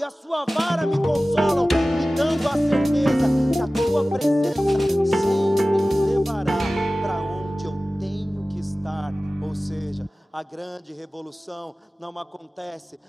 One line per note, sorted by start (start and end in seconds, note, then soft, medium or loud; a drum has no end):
0.48 snare medium
0.59 snare medium
0.70 high tom medium
0.81 1.04 G4 medium
0.81 high tom medium
0.93 mid tom medium
1.04 1.35 A#4 medium
1.04 floor tom medium
1.15 1.67 G1 medium
1.15 kick soft
1.15 open hi-hat soft
1.37 1.48 G3 medium
1.37 1.48 A#3 medium
1.37 1.48 F4 medium
1.37 1.51 G4 medium
1.37 1.48 A4 medium
1.49 1.73 F4 medium
1.49 closed hi-hat soft
1.70 1.77 G1 soft
1.70 2.15 E3 medium
1.70 2.15 C4 medium
1.70 2.15 D4 medium
1.70 2.15 G#4 medium
1.70 kick medium
1.70 ride medium
1.74 2.36 E4 medium
1.83 2.47 E2 medium
2.16 closed hi-hat soft
2.29 snare soft
2.38 snare soft
2.38 open hi-hat soft
2.51 3.15 A1 medium
2.51 3.10 D4 medium
2.51 kick soft
2.51 open hi-hat soft
2.72 2.83 G3 medium
2.72 2.84 C4 medium
2.72 2.84 E4 medium
2.85 closed hi-hat medium
3.06 3.50 D3 medium
3.06 3.50 A#3 medium
3.06 3.50 C4 medium
3.06 3.51 F#4 medium
3.06 open hi-hat soft
3.10 3.53 C4 medium
3.19 3.84 D2 medium
3.19 kick soft
3.19 open hi-hat soft
3.51 3.53 E4 medium
3.51 closed hi-hat medium
3.55 3.65 F4 medium
3.75 4.08 A#4 loud
3.75 snare medium
3.75 open hi-hat soft
3.87 4.19 G2 medium
3.87 kick soft
3.87 open hi-hat soft
4.11 4.16 G4 medium
4.21 4.53 D3 medium
4.21 4.45 D4 medium
4.21 closed hi-hat medium
4.44 4.50 F4 medium
4.44 open hi-hat soft
4.55 4.87 D2 medium
4.55 6.22 G4 loud
4.55 kick soft
4.55 open hi-hat soft
4.67 snare soft
4.79 snare soft
4.89 5.21 F2 medium
4.89 closed hi-hat medium
5.11 5.55 G3 medium
5.11 5.55 A#3 medium
5.11 5.56 F4 medium
5.11 5.55 A4 medium
5.11 open hi-hat soft
5.23 5.88 G2 medium
5.23 kick soft
5.23 open hi-hat soft
5.57 6.09 G3 medium
5.57 6.09 A#3 medium
5.57 6.09 F4 medium
5.57 6.10 A4 medium
5.57 closed hi-hat medium
5.79 open hi-hat soft
5.91 6.55 D2 medium
5.91 kick soft
5.91 open hi-hat soft
6.26 closed hi-hat soft
6.48 6.51 G3 medium
6.48 6.58 A#3 medium
6.48 6.58 F4 medium
6.48 6.59 A4 medium
6.48 open hi-hat soft
6.52 10.76 G3 medium
6.60 10.06 G1 medium
6.60 10.81 A#3 medium
6.60 kick soft
6.60 crash medium
6.70 10.85 F4 medium
6.77 10.88 A4 medium
6.82 cymbal swell soft